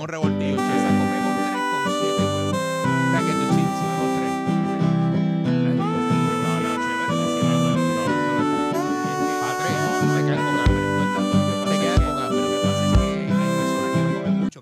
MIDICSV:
0, 0, Header, 1, 5, 480
1, 0, Start_track
1, 0, Key_signature, 1, "major"
1, 0, Tempo, 652174
1, 165, Time_signature, 4, 2, 24, 8
1, 10663, End_track
2, 0, Start_track
2, 0, Title_t, "Harmonica"
2, 0, Program_c, 0, 22
2, 427, Note_on_c, 0, 67, 81
2, 1144, Note_on_c, 0, 71, 96
2, 1155, Note_off_c, 0, 67, 0
2, 1381, Note_on_c, 0, 74, 94
2, 1392, Note_off_c, 0, 71, 0
2, 1853, Note_off_c, 0, 74, 0
2, 1860, Note_on_c, 0, 72, 79
2, 2104, Note_on_c, 0, 71, 82
2, 2115, Note_off_c, 0, 72, 0
2, 2348, Note_on_c, 0, 69, 80
2, 2359, Note_off_c, 0, 71, 0
2, 2584, Note_on_c, 0, 67, 77
2, 2595, Note_off_c, 0, 69, 0
2, 3776, Note_off_c, 0, 67, 0
2, 4266, Note_on_c, 0, 69, 81
2, 4988, Note_on_c, 0, 71, 84
2, 4999, Note_off_c, 0, 69, 0
2, 5231, Note_on_c, 0, 74, 82
2, 5242, Note_off_c, 0, 71, 0
2, 5707, Note_on_c, 0, 72, 76
2, 5718, Note_off_c, 0, 74, 0
2, 5945, Note_on_c, 0, 71, 82
2, 5956, Note_off_c, 0, 72, 0
2, 6192, Note_on_c, 0, 69, 71
2, 6203, Note_off_c, 0, 71, 0
2, 6420, Note_off_c, 0, 69, 0
2, 6429, Note_on_c, 0, 66, 87
2, 7590, Note_off_c, 0, 66, 0
2, 7628, Note_on_c, 0, 71, 88
2, 8232, Note_on_c, 0, 74, 93
2, 8243, Note_off_c, 0, 71, 0
2, 8576, Note_off_c, 0, 74, 0
2, 8580, Note_on_c, 0, 74, 92
2, 8827, Note_on_c, 0, 76, 95
2, 8838, Note_off_c, 0, 74, 0
2, 9067, Note_on_c, 0, 74, 99
2, 9078, Note_off_c, 0, 76, 0
2, 9666, Note_off_c, 0, 74, 0
2, 9791, Note_on_c, 0, 72, 85
2, 10470, Note_off_c, 0, 72, 0
2, 10663, End_track
3, 0, Start_track
3, 0, Title_t, "Upright piano"
3, 0, Program_c, 1, 0
3, 7833, Note_on_c, 1, 55, 55
3, 7842, Note_on_c, 1, 59, 51
3, 7852, Note_on_c, 1, 62, 51
3, 7863, Note_on_c, 1, 71, 64
3, 7992, Control_c, 1, 64, 127
3, 9492, Note_off_c, 1, 55, 0
3, 9496, Note_off_c, 1, 59, 0
3, 9501, Note_off_c, 1, 62, 0
3, 9506, Note_off_c, 1, 71, 0
3, 9513, Note_on_c, 1, 55, 63
3, 9521, Note_on_c, 1, 60, 51
3, 9534, Note_on_c, 1, 64, 51
3, 9539, Control_c, 1, 64, 0
3, 9544, Note_on_c, 1, 72, 65
3, 9684, Control_c, 1, 64, 127
3, 10663, Note_off_c, 1, 55, 0
3, 10663, Note_off_c, 1, 60, 0
3, 10663, Note_off_c, 1, 64, 0
3, 10663, Note_off_c, 1, 72, 0
3, 10663, End_track
4, 0, Start_track
4, 0, Title_t, "Steel-string acoustic guitar"
4, 0, Program_c, 2, 25
4, 160, Note_on_c, 2, 43, 75
4, 163, Note_on_c, 2, 50, 73
4, 166, Note_on_c, 2, 55, 87
4, 170, Note_on_c, 2, 62, 78
4, 171, Note_on_c, 2, 59, 88
4, 172, Note_on_c, 2, 67, 79
4, 390, Note_off_c, 2, 55, 0
4, 397, Note_off_c, 2, 59, 0
4, 399, Note_on_c, 2, 55, 53
4, 402, Note_off_c, 2, 62, 0
4, 403, Note_off_c, 2, 43, 0
4, 404, Note_off_c, 2, 50, 0
4, 406, Note_on_c, 2, 59, 57
4, 408, Note_off_c, 2, 67, 0
4, 411, Note_on_c, 2, 62, 52
4, 416, Note_on_c, 2, 67, 60
4, 512, Note_off_c, 2, 67, 0
4, 519, Note_off_c, 2, 62, 0
4, 521, Note_on_c, 2, 67, 51
4, 522, Note_off_c, 2, 55, 0
4, 525, Note_off_c, 2, 59, 0
4, 527, Note_on_c, 2, 62, 46
4, 534, Note_on_c, 2, 59, 44
4, 538, Note_on_c, 2, 55, 37
4, 642, Note_off_c, 2, 55, 0
4, 643, Note_off_c, 2, 67, 0
4, 643, Note_on_c, 2, 43, 71
4, 644, Note_off_c, 2, 59, 0
4, 644, Note_off_c, 2, 62, 0
4, 649, Note_on_c, 2, 50, 75
4, 650, Note_on_c, 2, 55, 70
4, 653, Note_on_c, 2, 59, 73
4, 653, Note_on_c, 2, 62, 72
4, 656, Note_on_c, 2, 67, 74
4, 754, Note_off_c, 2, 67, 0
4, 762, Note_off_c, 2, 62, 0
4, 763, Note_on_c, 2, 67, 44
4, 764, Note_off_c, 2, 43, 0
4, 767, Note_off_c, 2, 50, 0
4, 768, Note_off_c, 2, 55, 0
4, 769, Note_off_c, 2, 59, 0
4, 771, Note_on_c, 2, 62, 45
4, 778, Note_on_c, 2, 59, 37
4, 781, Note_on_c, 2, 55, 34
4, 867, Note_off_c, 2, 55, 0
4, 874, Note_off_c, 2, 59, 0
4, 875, Note_on_c, 2, 55, 50
4, 879, Note_off_c, 2, 62, 0
4, 882, Note_on_c, 2, 59, 51
4, 884, Note_off_c, 2, 67, 0
4, 888, Note_on_c, 2, 62, 55
4, 892, Note_on_c, 2, 67, 61
4, 987, Note_off_c, 2, 67, 0
4, 995, Note_off_c, 2, 62, 0
4, 995, Note_on_c, 2, 67, 44
4, 999, Note_off_c, 2, 59, 0
4, 1000, Note_off_c, 2, 55, 0
4, 1003, Note_on_c, 2, 62, 43
4, 1008, Note_on_c, 2, 59, 41
4, 1013, Note_on_c, 2, 55, 38
4, 1347, Note_off_c, 2, 55, 0
4, 1355, Note_off_c, 2, 59, 0
4, 1356, Note_on_c, 2, 55, 53
4, 1361, Note_off_c, 2, 67, 0
4, 1363, Note_off_c, 2, 62, 0
4, 1364, Note_on_c, 2, 59, 55
4, 1371, Note_on_c, 2, 62, 60
4, 1376, Note_on_c, 2, 67, 56
4, 1465, Note_off_c, 2, 67, 0
4, 1469, Note_off_c, 2, 62, 0
4, 1474, Note_on_c, 2, 67, 41
4, 1478, Note_off_c, 2, 59, 0
4, 1478, Note_on_c, 2, 62, 43
4, 1481, Note_off_c, 2, 55, 0
4, 1487, Note_on_c, 2, 59, 40
4, 1490, Note_on_c, 2, 55, 35
4, 1593, Note_off_c, 2, 55, 0
4, 1595, Note_off_c, 2, 59, 0
4, 1595, Note_on_c, 2, 43, 69
4, 1598, Note_off_c, 2, 62, 0
4, 1600, Note_off_c, 2, 67, 0
4, 1601, Note_on_c, 2, 50, 67
4, 1602, Note_on_c, 2, 55, 77
4, 1604, Note_on_c, 2, 59, 70
4, 1607, Note_on_c, 2, 62, 72
4, 1610, Note_on_c, 2, 67, 77
4, 1837, Note_off_c, 2, 55, 0
4, 1840, Note_on_c, 2, 52, 53
4, 1841, Note_off_c, 2, 43, 0
4, 1843, Note_off_c, 2, 50, 0
4, 1844, Note_off_c, 2, 59, 0
4, 1846, Note_on_c, 2, 55, 55
4, 1847, Note_off_c, 2, 62, 0
4, 1848, Note_off_c, 2, 67, 0
4, 1852, Note_on_c, 2, 60, 58
4, 1857, Note_on_c, 2, 64, 56
4, 2079, Note_off_c, 2, 52, 0
4, 2079, Note_off_c, 2, 55, 0
4, 2085, Note_off_c, 2, 60, 0
4, 2085, Note_on_c, 2, 48, 68
4, 2086, Note_off_c, 2, 64, 0
4, 2088, Note_on_c, 2, 52, 68
4, 2088, Note_on_c, 2, 55, 78
4, 2094, Note_on_c, 2, 60, 70
4, 2095, Note_on_c, 2, 64, 70
4, 2313, Note_off_c, 2, 52, 0
4, 2320, Note_off_c, 2, 55, 0
4, 2322, Note_on_c, 2, 52, 49
4, 2323, Note_off_c, 2, 60, 0
4, 2326, Note_off_c, 2, 48, 0
4, 2328, Note_on_c, 2, 55, 55
4, 2331, Note_off_c, 2, 64, 0
4, 2332, Note_on_c, 2, 60, 56
4, 2340, Note_on_c, 2, 64, 56
4, 2432, Note_off_c, 2, 64, 0
4, 2441, Note_on_c, 2, 64, 49
4, 2444, Note_off_c, 2, 52, 0
4, 2444, Note_off_c, 2, 60, 0
4, 2447, Note_off_c, 2, 55, 0
4, 2453, Note_on_c, 2, 60, 46
4, 2459, Note_on_c, 2, 55, 45
4, 2563, Note_off_c, 2, 55, 0
4, 2564, Note_off_c, 2, 64, 0
4, 2564, Note_on_c, 2, 48, 72
4, 2565, Note_off_c, 2, 60, 0
4, 2568, Note_on_c, 2, 52, 74
4, 2572, Note_on_c, 2, 55, 82
4, 2574, Note_on_c, 2, 60, 73
4, 2574, Note_on_c, 2, 64, 86
4, 2675, Note_off_c, 2, 64, 0
4, 2684, Note_on_c, 2, 64, 50
4, 2685, Note_off_c, 2, 48, 0
4, 2685, Note_off_c, 2, 60, 0
4, 2687, Note_off_c, 2, 52, 0
4, 2689, Note_off_c, 2, 55, 0
4, 2694, Note_on_c, 2, 60, 43
4, 2702, Note_on_c, 2, 55, 37
4, 2798, Note_off_c, 2, 55, 0
4, 2801, Note_on_c, 2, 52, 48
4, 2804, Note_off_c, 2, 60, 0
4, 2806, Note_off_c, 2, 64, 0
4, 2806, Note_on_c, 2, 55, 54
4, 2813, Note_on_c, 2, 60, 54
4, 2820, Note_on_c, 2, 64, 59
4, 2915, Note_off_c, 2, 64, 0
4, 2923, Note_on_c, 2, 64, 46
4, 2924, Note_off_c, 2, 52, 0
4, 2924, Note_off_c, 2, 60, 0
4, 2927, Note_off_c, 2, 55, 0
4, 2933, Note_on_c, 2, 60, 44
4, 2942, Note_on_c, 2, 55, 42
4, 3280, Note_off_c, 2, 55, 0
4, 3283, Note_on_c, 2, 52, 63
4, 3285, Note_off_c, 2, 60, 0
4, 3285, Note_off_c, 2, 64, 0
4, 3289, Note_on_c, 2, 55, 62
4, 3294, Note_on_c, 2, 60, 66
4, 3300, Note_on_c, 2, 64, 63
4, 3393, Note_off_c, 2, 64, 0
4, 3402, Note_on_c, 2, 64, 51
4, 3404, Note_off_c, 2, 60, 0
4, 3405, Note_off_c, 2, 52, 0
4, 3408, Note_off_c, 2, 55, 0
4, 3413, Note_on_c, 2, 60, 43
4, 3420, Note_on_c, 2, 55, 40
4, 3525, Note_off_c, 2, 64, 0
4, 3526, Note_off_c, 2, 55, 0
4, 3526, Note_on_c, 2, 48, 73
4, 3530, Note_off_c, 2, 60, 0
4, 3530, Note_on_c, 2, 52, 73
4, 3535, Note_on_c, 2, 55, 88
4, 3538, Note_on_c, 2, 60, 80
4, 3539, Note_on_c, 2, 64, 85
4, 3758, Note_off_c, 2, 52, 0
4, 3766, Note_off_c, 2, 55, 0
4, 3767, Note_off_c, 2, 48, 0
4, 3767, Note_on_c, 2, 52, 58
4, 3773, Note_off_c, 2, 60, 0
4, 3773, Note_off_c, 2, 64, 0
4, 3775, Note_on_c, 2, 55, 61
4, 3783, Note_on_c, 2, 60, 62
4, 3788, Note_on_c, 2, 64, 70
4, 4001, Note_off_c, 2, 52, 0
4, 4005, Note_on_c, 2, 48, 79
4, 4010, Note_off_c, 2, 55, 0
4, 4010, Note_on_c, 2, 52, 84
4, 4011, Note_off_c, 2, 64, 0
4, 4013, Note_off_c, 2, 60, 0
4, 4013, Note_on_c, 2, 57, 83
4, 4016, Note_on_c, 2, 59, 88
4, 4020, Note_on_c, 2, 64, 89
4, 4237, Note_off_c, 2, 52, 0
4, 4243, Note_off_c, 2, 57, 0
4, 4246, Note_off_c, 2, 48, 0
4, 4246, Note_on_c, 2, 52, 50
4, 4249, Note_off_c, 2, 59, 0
4, 4252, Note_on_c, 2, 57, 55
4, 4254, Note_off_c, 2, 64, 0
4, 4258, Note_on_c, 2, 59, 58
4, 4264, Note_on_c, 2, 64, 59
4, 4353, Note_off_c, 2, 64, 0
4, 4362, Note_on_c, 2, 64, 51
4, 4366, Note_off_c, 2, 59, 0
4, 4367, Note_off_c, 2, 52, 0
4, 4370, Note_off_c, 2, 57, 0
4, 4374, Note_on_c, 2, 59, 47
4, 4382, Note_on_c, 2, 57, 39
4, 4482, Note_off_c, 2, 57, 0
4, 4482, Note_on_c, 2, 48, 71
4, 4485, Note_off_c, 2, 59, 0
4, 4485, Note_off_c, 2, 64, 0
4, 4488, Note_on_c, 2, 52, 70
4, 4490, Note_on_c, 2, 57, 75
4, 4494, Note_on_c, 2, 59, 76
4, 4494, Note_on_c, 2, 64, 80
4, 4597, Note_off_c, 2, 64, 0
4, 4605, Note_off_c, 2, 48, 0
4, 4605, Note_off_c, 2, 59, 0
4, 4606, Note_on_c, 2, 64, 46
4, 4608, Note_off_c, 2, 52, 0
4, 4609, Note_off_c, 2, 57, 0
4, 4614, Note_on_c, 2, 59, 48
4, 4621, Note_on_c, 2, 57, 39
4, 4721, Note_off_c, 2, 57, 0
4, 4722, Note_on_c, 2, 52, 54
4, 4726, Note_off_c, 2, 59, 0
4, 4727, Note_off_c, 2, 64, 0
4, 4730, Note_on_c, 2, 57, 55
4, 4735, Note_on_c, 2, 59, 56
4, 4739, Note_on_c, 2, 64, 58
4, 4832, Note_off_c, 2, 64, 0
4, 4841, Note_on_c, 2, 64, 44
4, 4842, Note_off_c, 2, 59, 0
4, 4845, Note_off_c, 2, 52, 0
4, 4849, Note_off_c, 2, 57, 0
4, 4850, Note_on_c, 2, 59, 43
4, 4859, Note_on_c, 2, 57, 38
4, 5203, Note_off_c, 2, 57, 0
4, 5205, Note_off_c, 2, 64, 0
4, 5205, Note_on_c, 2, 52, 53
4, 5209, Note_off_c, 2, 59, 0
4, 5212, Note_on_c, 2, 57, 60
4, 5218, Note_on_c, 2, 59, 58
4, 5223, Note_on_c, 2, 64, 61
4, 5314, Note_off_c, 2, 64, 0
4, 5323, Note_on_c, 2, 64, 43
4, 5326, Note_off_c, 2, 52, 0
4, 5326, Note_off_c, 2, 59, 0
4, 5330, Note_off_c, 2, 57, 0
4, 5335, Note_on_c, 2, 59, 42
4, 5342, Note_on_c, 2, 57, 39
4, 5443, Note_off_c, 2, 57, 0
4, 5445, Note_on_c, 2, 48, 66
4, 5446, Note_off_c, 2, 64, 0
4, 5447, Note_off_c, 2, 59, 0
4, 5449, Note_on_c, 2, 52, 67
4, 5452, Note_on_c, 2, 57, 72
4, 5456, Note_on_c, 2, 59, 73
4, 5457, Note_on_c, 2, 64, 83
4, 5675, Note_off_c, 2, 52, 0
4, 5680, Note_off_c, 2, 57, 0
4, 5683, Note_on_c, 2, 52, 61
4, 5687, Note_off_c, 2, 48, 0
4, 5688, Note_off_c, 2, 59, 0
4, 5689, Note_on_c, 2, 57, 55
4, 5690, Note_off_c, 2, 64, 0
4, 5697, Note_on_c, 2, 59, 58
4, 5699, Note_on_c, 2, 64, 56
4, 5794, Note_off_c, 2, 64, 0
4, 5803, Note_on_c, 2, 64, 42
4, 5804, Note_off_c, 2, 59, 0
4, 5806, Note_off_c, 2, 52, 0
4, 5809, Note_off_c, 2, 57, 0
4, 5813, Note_on_c, 2, 59, 41
4, 5821, Note_on_c, 2, 57, 36
4, 5923, Note_off_c, 2, 57, 0
4, 5925, Note_on_c, 2, 50, 75
4, 5926, Note_off_c, 2, 64, 0
4, 5931, Note_off_c, 2, 59, 0
4, 5932, Note_on_c, 2, 57, 70
4, 5936, Note_on_c, 2, 62, 79
4, 5938, Note_on_c, 2, 66, 84
4, 6152, Note_off_c, 2, 50, 0
4, 6159, Note_off_c, 2, 57, 0
4, 6160, Note_on_c, 2, 50, 55
4, 6166, Note_off_c, 2, 62, 0
4, 6168, Note_on_c, 2, 57, 57
4, 6170, Note_off_c, 2, 66, 0
4, 6175, Note_on_c, 2, 62, 54
4, 6178, Note_on_c, 2, 66, 52
4, 6277, Note_off_c, 2, 66, 0
4, 6284, Note_off_c, 2, 50, 0
4, 6285, Note_off_c, 2, 62, 0
4, 6286, Note_on_c, 2, 66, 52
4, 6288, Note_off_c, 2, 57, 0
4, 6294, Note_on_c, 2, 62, 46
4, 6303, Note_on_c, 2, 57, 37
4, 6402, Note_off_c, 2, 57, 0
4, 6405, Note_on_c, 2, 50, 68
4, 6407, Note_off_c, 2, 62, 0
4, 6407, Note_off_c, 2, 66, 0
4, 6411, Note_on_c, 2, 57, 70
4, 6415, Note_on_c, 2, 62, 78
4, 6420, Note_on_c, 2, 66, 79
4, 6512, Note_off_c, 2, 66, 0
4, 6521, Note_off_c, 2, 62, 0
4, 6521, Note_on_c, 2, 66, 45
4, 6527, Note_off_c, 2, 50, 0
4, 6530, Note_off_c, 2, 57, 0
4, 6530, Note_on_c, 2, 62, 37
4, 6539, Note_on_c, 2, 57, 34
4, 6641, Note_off_c, 2, 57, 0
4, 6645, Note_off_c, 2, 66, 0
4, 6647, Note_on_c, 2, 50, 53
4, 6649, Note_off_c, 2, 62, 0
4, 6650, Note_on_c, 2, 57, 51
4, 6658, Note_on_c, 2, 62, 62
4, 6663, Note_on_c, 2, 66, 58
4, 6750, Note_off_c, 2, 66, 0
4, 6759, Note_on_c, 2, 66, 49
4, 6761, Note_off_c, 2, 62, 0
4, 6768, Note_off_c, 2, 50, 0
4, 6769, Note_off_c, 2, 57, 0
4, 6770, Note_on_c, 2, 62, 41
4, 6778, Note_on_c, 2, 57, 38
4, 7119, Note_off_c, 2, 57, 0
4, 7122, Note_on_c, 2, 50, 60
4, 7124, Note_off_c, 2, 66, 0
4, 7126, Note_off_c, 2, 62, 0
4, 7128, Note_on_c, 2, 57, 61
4, 7135, Note_on_c, 2, 62, 72
4, 7140, Note_on_c, 2, 66, 68
4, 7230, Note_off_c, 2, 66, 0
4, 7239, Note_on_c, 2, 66, 51
4, 7241, Note_off_c, 2, 62, 0
4, 7245, Note_off_c, 2, 50, 0
4, 7248, Note_off_c, 2, 57, 0
4, 7250, Note_on_c, 2, 62, 48
4, 7257, Note_on_c, 2, 57, 38
4, 7357, Note_off_c, 2, 57, 0
4, 7362, Note_on_c, 2, 50, 82
4, 7363, Note_off_c, 2, 62, 0
4, 7364, Note_off_c, 2, 66, 0
4, 7366, Note_on_c, 2, 57, 77
4, 7371, Note_on_c, 2, 62, 80
4, 7375, Note_on_c, 2, 66, 76
4, 7594, Note_off_c, 2, 50, 0
4, 7601, Note_off_c, 2, 57, 0
4, 7603, Note_on_c, 2, 50, 48
4, 7607, Note_off_c, 2, 62, 0
4, 7610, Note_on_c, 2, 57, 56
4, 7612, Note_off_c, 2, 66, 0
4, 7615, Note_on_c, 2, 62, 56
4, 7621, Note_on_c, 2, 66, 64
4, 7715, Note_off_c, 2, 66, 0
4, 7724, Note_off_c, 2, 62, 0
4, 7724, Note_on_c, 2, 66, 40
4, 7726, Note_off_c, 2, 50, 0
4, 7730, Note_off_c, 2, 57, 0
4, 7733, Note_on_c, 2, 62, 38
4, 7743, Note_on_c, 2, 57, 38
4, 7843, Note_on_c, 2, 43, 61
4, 7846, Note_off_c, 2, 62, 0
4, 7846, Note_off_c, 2, 66, 0
4, 7846, Note_on_c, 2, 50, 72
4, 7849, Note_off_c, 2, 57, 0
4, 7849, Note_on_c, 2, 55, 78
4, 7852, Note_on_c, 2, 59, 68
4, 7855, Note_on_c, 2, 62, 76
4, 7856, Note_on_c, 2, 67, 82
4, 8072, Note_off_c, 2, 55, 0
4, 8078, Note_off_c, 2, 59, 0
4, 8081, Note_on_c, 2, 55, 54
4, 8084, Note_off_c, 2, 62, 0
4, 8086, Note_off_c, 2, 43, 0
4, 8087, Note_off_c, 2, 50, 0
4, 8087, Note_on_c, 2, 59, 54
4, 8091, Note_off_c, 2, 67, 0
4, 8093, Note_on_c, 2, 62, 52
4, 8099, Note_on_c, 2, 67, 61
4, 8192, Note_off_c, 2, 67, 0
4, 8200, Note_off_c, 2, 62, 0
4, 8201, Note_on_c, 2, 67, 50
4, 8203, Note_off_c, 2, 59, 0
4, 8205, Note_off_c, 2, 55, 0
4, 8209, Note_on_c, 2, 62, 44
4, 8212, Note_on_c, 2, 59, 45
4, 8221, Note_on_c, 2, 55, 45
4, 8323, Note_off_c, 2, 55, 0
4, 8324, Note_off_c, 2, 59, 0
4, 8325, Note_off_c, 2, 67, 0
4, 8325, Note_on_c, 2, 43, 67
4, 8326, Note_off_c, 2, 62, 0
4, 8329, Note_on_c, 2, 50, 76
4, 8332, Note_on_c, 2, 55, 74
4, 8333, Note_on_c, 2, 59, 71
4, 8335, Note_on_c, 2, 62, 75
4, 8337, Note_on_c, 2, 67, 79
4, 8437, Note_off_c, 2, 67, 0
4, 8444, Note_off_c, 2, 62, 0
4, 8446, Note_on_c, 2, 67, 44
4, 8447, Note_off_c, 2, 43, 0
4, 8449, Note_off_c, 2, 50, 0
4, 8450, Note_off_c, 2, 55, 0
4, 8451, Note_off_c, 2, 59, 0
4, 8453, Note_on_c, 2, 62, 47
4, 8458, Note_on_c, 2, 59, 35
4, 8462, Note_on_c, 2, 55, 35
4, 8555, Note_off_c, 2, 55, 0
4, 8561, Note_off_c, 2, 59, 0
4, 8563, Note_on_c, 2, 55, 51
4, 8567, Note_off_c, 2, 67, 0
4, 8569, Note_off_c, 2, 62, 0
4, 8570, Note_on_c, 2, 59, 46
4, 8577, Note_on_c, 2, 62, 53
4, 8581, Note_on_c, 2, 67, 51
4, 8676, Note_off_c, 2, 67, 0
4, 8683, Note_off_c, 2, 62, 0
4, 8685, Note_on_c, 2, 67, 47
4, 8686, Note_off_c, 2, 55, 0
4, 8688, Note_off_c, 2, 59, 0
4, 8692, Note_on_c, 2, 62, 46
4, 8697, Note_on_c, 2, 59, 38
4, 8704, Note_on_c, 2, 55, 35
4, 9039, Note_off_c, 2, 55, 0
4, 9044, Note_off_c, 2, 59, 0
4, 9047, Note_off_c, 2, 67, 0
4, 9048, Note_on_c, 2, 55, 48
4, 9051, Note_off_c, 2, 62, 0
4, 9053, Note_on_c, 2, 59, 57
4, 9059, Note_on_c, 2, 62, 65
4, 9063, Note_on_c, 2, 67, 64
4, 9159, Note_off_c, 2, 67, 0
4, 9164, Note_off_c, 2, 62, 0
4, 9168, Note_off_c, 2, 55, 0
4, 9168, Note_on_c, 2, 67, 50
4, 9171, Note_off_c, 2, 59, 0
4, 9173, Note_on_c, 2, 62, 45
4, 9181, Note_on_c, 2, 59, 38
4, 9187, Note_on_c, 2, 55, 37
4, 9286, Note_off_c, 2, 55, 0
4, 9287, Note_off_c, 2, 59, 0
4, 9287, Note_on_c, 2, 43, 76
4, 9288, Note_off_c, 2, 67, 0
4, 9289, Note_off_c, 2, 62, 0
4, 9291, Note_on_c, 2, 50, 73
4, 9295, Note_on_c, 2, 55, 71
4, 9296, Note_on_c, 2, 59, 68
4, 9298, Note_on_c, 2, 62, 74
4, 9301, Note_on_c, 2, 67, 84
4, 9526, Note_off_c, 2, 55, 0
4, 9528, Note_off_c, 2, 43, 0
4, 9529, Note_on_c, 2, 52, 54
4, 9530, Note_off_c, 2, 50, 0
4, 9532, Note_off_c, 2, 59, 0
4, 9534, Note_off_c, 2, 62, 0
4, 9535, Note_off_c, 2, 67, 0
4, 9535, Note_on_c, 2, 55, 56
4, 9540, Note_on_c, 2, 60, 55
4, 9548, Note_on_c, 2, 64, 60
4, 9763, Note_off_c, 2, 52, 0
4, 9766, Note_off_c, 2, 55, 0
4, 9768, Note_on_c, 2, 48, 67
4, 9770, Note_off_c, 2, 60, 0
4, 9772, Note_on_c, 2, 52, 66
4, 9773, Note_off_c, 2, 64, 0
4, 9775, Note_on_c, 2, 55, 70
4, 9778, Note_on_c, 2, 60, 70
4, 9781, Note_on_c, 2, 64, 83
4, 9993, Note_off_c, 2, 52, 0
4, 9999, Note_off_c, 2, 55, 0
4, 10002, Note_on_c, 2, 52, 55
4, 10005, Note_off_c, 2, 60, 0
4, 10008, Note_off_c, 2, 48, 0
4, 10008, Note_on_c, 2, 55, 59
4, 10011, Note_off_c, 2, 64, 0
4, 10014, Note_on_c, 2, 60, 56
4, 10020, Note_on_c, 2, 64, 63
4, 10119, Note_off_c, 2, 64, 0
4, 10125, Note_off_c, 2, 52, 0
4, 10128, Note_off_c, 2, 55, 0
4, 10128, Note_on_c, 2, 64, 43
4, 10131, Note_off_c, 2, 60, 0
4, 10139, Note_on_c, 2, 60, 46
4, 10146, Note_on_c, 2, 55, 39
4, 10246, Note_off_c, 2, 55, 0
4, 10248, Note_off_c, 2, 64, 0
4, 10248, Note_on_c, 2, 48, 69
4, 10252, Note_off_c, 2, 60, 0
4, 10252, Note_on_c, 2, 52, 71
4, 10255, Note_on_c, 2, 55, 75
4, 10260, Note_on_c, 2, 60, 77
4, 10262, Note_on_c, 2, 64, 78
4, 10356, Note_off_c, 2, 64, 0
4, 10365, Note_on_c, 2, 64, 55
4, 10368, Note_off_c, 2, 60, 0
4, 10369, Note_off_c, 2, 48, 0
4, 10371, Note_off_c, 2, 52, 0
4, 10372, Note_off_c, 2, 55, 0
4, 10377, Note_on_c, 2, 60, 46
4, 10383, Note_on_c, 2, 55, 43
4, 10484, Note_off_c, 2, 55, 0
4, 10484, Note_on_c, 2, 52, 53
4, 10487, Note_off_c, 2, 64, 0
4, 10492, Note_on_c, 2, 55, 62
4, 10493, Note_off_c, 2, 60, 0
4, 10500, Note_on_c, 2, 60, 56
4, 10502, Note_on_c, 2, 64, 74
4, 10601, Note_off_c, 2, 64, 0
4, 10606, Note_off_c, 2, 52, 0
4, 10609, Note_off_c, 2, 60, 0
4, 10610, Note_off_c, 2, 55, 0
4, 10610, Note_on_c, 2, 64, 56
4, 10617, Note_on_c, 2, 60, 51
4, 10627, Note_on_c, 2, 55, 44
4, 10663, Note_off_c, 2, 55, 0
4, 10663, Note_off_c, 2, 60, 0
4, 10663, Note_off_c, 2, 64, 0
4, 10663, End_track
5, 0, Start_track
5, 0, Title_t, "Drums"
5, 7847, Note_on_c, 9, 36, 97
5, 7921, Note_off_c, 9, 36, 0
5, 8809, Note_on_c, 9, 36, 92
5, 8883, Note_off_c, 9, 36, 0
5, 9529, Note_on_c, 9, 36, 99
5, 9602, Note_off_c, 9, 36, 0
5, 10663, End_track
0, 0, End_of_file